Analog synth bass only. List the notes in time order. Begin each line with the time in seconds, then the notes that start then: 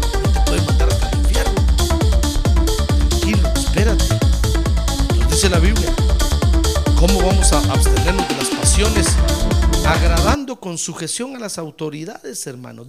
0.03 G1
0.13 G1
0.36 G1
0.47 G1
0.58 G2
0.80 G1
0.91 G2
1.02 G1
1.24 G1
1.35 G1
1.46 G1
1.68 D2
1.79 D2
1.90 D2
2.12 D2
2.23 D2
2.34 D1
2.56 D2
2.67 D1
2.78 D2
3.00 D2
3.11 D2
3.22 D2
3.44 A1
3.55 A1
3.66 A1
3.88 A1
4.00 A1
4.11 A2
4.33 A1
4.44 A2
4.55 A1
4.77 A1
4.88 A1
4.99 A1
5.21 D2
5.32 D2
5.43 D2
5.65 D2
5.76 D2
5.87 D1
6.09 D2
6.20 D1
6.31 D2
6.53 D2
6.64 D2
6.75 D2
6.97 G1
7.08 G1
7.19 G1
7.41 G1
7.53 G1
7.63 G2
7.86 G1
7.97 G2
8.08 G1
8.74 D2
8.85 D2
8.96 D2
9.18 D2
9.29 D2
9.40 D1
9.62 D2
9.73 D1
9.84 D2
10.06 D2
10.17 D2
10.28 D2